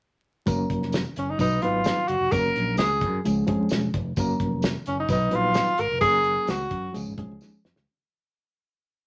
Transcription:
0.46 F#1 F#3 A#3 C#4 A#4, kick, closed hi-hat, tambourine
0.70 F1, kick, closed hi-hat
0.82 snare
0.92 snare, closed hi-hat, tambourine
1.16 F#1 C#4, closed hi-hat
1.30 D#4
1.38 B1 F#3 B3 D#4 B4, kick, closed hi-hat, tambourine
1.62 G#1 F#3 B3 D#4 F4 B4, closed hi-hat
1.84 snare, closed hi-hat, tambourine
2.08 F#1 F#4, closed hi-hat
2.20 F1
2.31 F#1 F#3 A#3 C#4 G#4 A#4, kick, closed hi-hat, tambourine
2.39 A#4
2.56 A#1, closed hi-hat
2.77 C#2 G#4, snare, closed hi-hat, tambourine
3.01 F#2, kick, closed hi-hat
3.24 C#2 F3 G#3 C#4 G#4, closed hi-hat, tambourine
3.47 F2 F3 G#3 C#4 G#4, kick, closed hi-hat
3.69 E1, snare, closed hi-hat, tambourine
3.94 F1, kick, closed hi-hat
4.16 F#1 F#3 A#3 C#4 A#4, kick, closed hi-hat, tambourine
4.40 F1, kick, closed hi-hat
4.62 snare, closed hi-hat, tambourine
4.86 F#1 C#4, closed hi-hat
5.00 D#4
5.08 B1 F#3 B3 D#4 B4, kick, closed hi-hat, tambourine
5.31 A#1 F#3 B3 D#4 B4, closed hi-hat
5.35 F4
5.54 snare, closed hi-hat, tambourine
5.78 G#1 A#4, closed hi-hat
5.91 F1
6.01 F#1 F#3 A#3 C#4 G#4 A4, kick, closed hi-hat, tambourine
6.08 A#4
6.24 closed hi-hat
6.47 C#2 F#4, snare, closed hi-hat, tambourine
6.71 F#2, kick, closed hi-hat
6.92 C#2 F3 G#3 C#4 G#4, closed hi-hat, tambourine
7.07 G#1
7.17 B1 D#3 G#3 C#4 G#4, kick, closed hi-hat
7.23 F3
7.31 C#2
7.41 D#2, snare, tambourine
7.65 F2, snare
7.76 C#2, snare

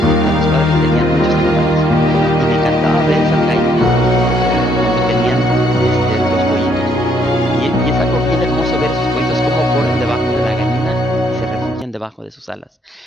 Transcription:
Already playing: A#3 D#4 F4 A#4 F5
0.02 D#2 D#3 G3 D#4 A#4
0.25 G3
0.49 A#3 D#4 A#4
0.73 F4
0.96 C4 F4 A#4 D#5
1.20 G3
1.44 A#3 F4 A#4
1.68 F4
1.90 A#2 A#3 D#4 G4 D#5
2.14 G3
2.39 D#4 G4 A#4
2.62 F4
2.85 A#3 D#4 A#4
3.07 G3
3.31 F4 A#4
3.56 F4
3.80 B1 B2 D#4 F#4 F#5
4.04 F#3
4.27 C#4 C#5
4.51 D#4
4.77 F#4 C#5 F#5
5.01 F#3
5.26 D#4 C#5
5.50 D#4
5.74 F#2 F#3 B3 D#4
5.98 F#3
6.21 C#4 C#5
6.47 D#4
6.71 F4 G#4 C#5 D#5
6.95 F#3
7.22 D#4 C#5 F5
7.46 D#4
7.73 B1 B2 D#4 F#4 F#5
8.00 F#3
8.26 C#4 C#5
8.52 D#4
8.78 C#5
9.04 F#3
9.30 D#4 C#5
9.55 D#4
9.81 F#2 F#3
10.07 F#3
10.33 C#4 C#5
10.59 D#4
10.85 C#5
11.10 F#3
11.36 D#4 C#5
11.62 D#4

